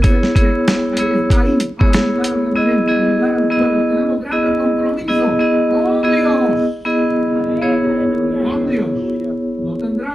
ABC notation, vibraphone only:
X:1
M:4/4
L:1/16
Q:"Swing 16ths" 1/4=95
K:C#m
V:1 name="Vibraphone"
[B,EGc]2 [B,EGc]4 [B,EGc]4 z [B,EGc]4- [B,EGc] | [B,EGd]2 [B,EGd]4 [B,EGd]4 z [B,EGd]4 z | [B,EGd]2 [B,EGd]4 [B,EGd]4 z [B,EGd]4- [B,EGd] | [B,EGc]16 |]